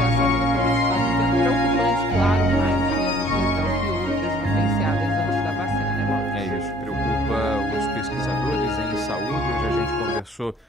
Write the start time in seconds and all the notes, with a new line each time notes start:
Already playing: C#4 A#4 F5 C#6
0.16 C#4 F4 C#5
0.56 C#4 F4 D#5 C6
0.94 A#1 A#2 C#4 A#4 C#5 F5 A#5
1.32 C#4 F4 F5 G#5
1.73 C#4 F4 A#4 F5 A#5
2.11 F#1 F#2 C#4 A#4 D#5 F#5
2.49 C#4 D#4 A#4 C#5 D#5 A#5
2.89 C#4 D#4 A#4 D#5 D#6
3.26 F#1 F#2 C#4 A#4 D#5 C#6
3.65 C#4 D#4 C6
4.04 C#4 D#4 A#4 D#5 A#5
4.44 G#1 G#2 C#4 G#4 F5 A#5
4.83 C#4 F4 G#4 F5 G#5
5.27 C#4 F4
5.66 G#1 G#2 C4 G#4 G#5
6.07 C4 G#4
6.50 C4 G#4
6.89 C#2 C#3 C#4 G#4 F5 G#5
7.30 G#3 C#4 G#4 F5 G#5
7.72 G#3 C#4 G#4 C#5 G#5 F6
8.10 C2 C3 D#4 G#4 D#5 G#5 D#6
8.51 G#3 G#4 F6
8.91 G#3 D#4 G#4 G#5 D#6
9.30 C#2 C#3 F4 C#5 F5 G#5 C#6
9.68 G#3 F4 C#5 G#5 F6
10.07 G#3 F4 C#5 G#5 G#6